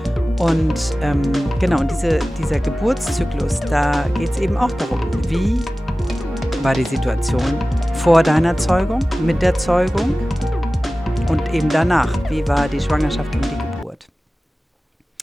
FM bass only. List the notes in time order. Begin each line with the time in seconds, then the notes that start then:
0.06 A#1
0.70 A#1
1.46 A#1
1.67 A#1
1.78 F#1
2.43 F#1
3.19 F#1
3.40 F#1
3.51 A#1
4.16 A#1
4.91 A#1
5.13 A#1
5.24 F#1
5.88 F#1
6.75 C#2
6.96 A#1
7.61 A#1
8.36 A#1
8.58 A#1
8.69 F#1
9.34 F#1
10.09 F#1
10.31 F#1
10.42 A#1
11.06 A#1
11.82 A#1
12.03 A#1
12.14 F#1
12.79 F#1
13.54 C#2
13.65 F#2
13.76 C#2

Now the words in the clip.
Und ähm, genau, und diese, dieser Geburtszyklus, da geht es eben auch darum, wie war die Situation vor deiner Zeugung, mit der Zeugung und eben danach, wie war die Schwangerschaft und die Geburt.